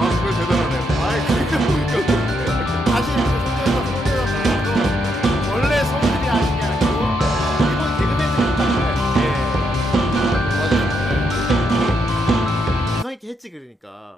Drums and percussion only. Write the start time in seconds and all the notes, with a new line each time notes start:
0.01 snare
0.11 kick, closed hi-hat
0.31 closed hi-hat
0.41 closed hi-hat
0.50 kick, snare, closed hi-hat
0.61 closed hi-hat
0.71 closed hi-hat
0.81 closed hi-hat
0.89 kick, crash
0.99 closed hi-hat
1.10 closed hi-hat
1.19 closed hi-hat
1.29 kick, snare, closed hi-hat, tambourine
1.49 closed hi-hat
1.58 snare, closed hi-hat
1.68 kick, closed hi-hat
1.88 closed hi-hat
1.98 closed hi-hat
2.08 kick, snare, closed hi-hat, tambourine
2.18 closed hi-hat
2.28 closed hi-hat
2.38 closed hi-hat
2.46 kick, closed hi-hat
2.67 closed hi-hat
2.86 kick, snare, closed hi-hat, tambourine
3.06 closed hi-hat
3.16 snare
3.25 kick, closed hi-hat
3.46 closed hi-hat
3.56 closed hi-hat
3.66 kick, snare, closed hi-hat, tambourine
3.76 closed hi-hat
3.86 closed hi-hat
3.95 closed hi-hat
4.05 kick, closed hi-hat
4.16 closed hi-hat
4.26 closed hi-hat
4.36 closed hi-hat
4.44 kick, snare, closed hi-hat, tambourine
4.64 closed hi-hat
4.74 snare, closed hi-hat
4.84 kick, closed hi-hat
5.04 closed hi-hat
5.13 closed hi-hat
5.23 kick, snare, closed hi-hat, tambourine
5.43 closed hi-hat
5.53 closed hi-hat
5.63 kick, closed hi-hat
5.83 closed hi-hat
6.02 kick, snare, closed hi-hat, tambourine
6.23 closed hi-hat
6.33 snare
6.42 kick, closed hi-hat
6.61 closed hi-hat
6.71 closed hi-hat
6.81 kick, snare, closed hi-hat, tambourine
6.91 closed hi-hat
7.01 kick
7.21 kick, crash
7.40 open hi-hat
7.60 kick, snare
7.80 open hi-hat
7.99 kick
8.19 open hi-hat
8.38 kick, snare
8.57 snare, open hi-hat
8.68 snare
8.77 kick
8.96 open hi-hat
9.15 kick, snare
9.35 open hi-hat
9.54 kick
9.74 open hi-hat
9.93 kick, snare
10.12 snare, open hi-hat
10.22 snare
10.32 kick
10.50 open hi-hat
10.71 kick, snare
10.90 open hi-hat
11.11 kick
11.30 open hi-hat
11.50 kick, snare
11.69 snare, open hi-hat
11.79 snare
11.88 kick
12.08 open hi-hat
12.28 kick, snare
12.48 open hi-hat
12.67 kick
12.87 open hi-hat